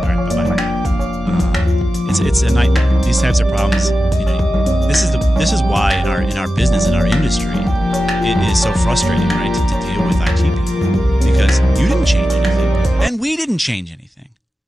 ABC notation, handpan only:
X:1
M:4/4
L:1/16
Q:"Swing 16ths" 1/4=110
K:Gm
V:1 name="Handpan" clef=bass
F, z B, F, D z4 F, z2 F z F,2 | G, z C G, E z4 G, z2 G z G,2 | G, z C G, E z4 G, z2 G z G,2 | F, z B, F, D z4 F, z2 F z F,2 |
F, z B, F, D z4 F, z2 F z F,2 | G, z C G, E z4 G, z2 G z G,2 |]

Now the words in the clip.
All right, bye bye. Um, it's it's a nightmare. These types of problems, you know, this is the this is why in our in our business in our industry, it is so frustrating, right? To to deal with IT people because you didn't change anything and we didn't change anything.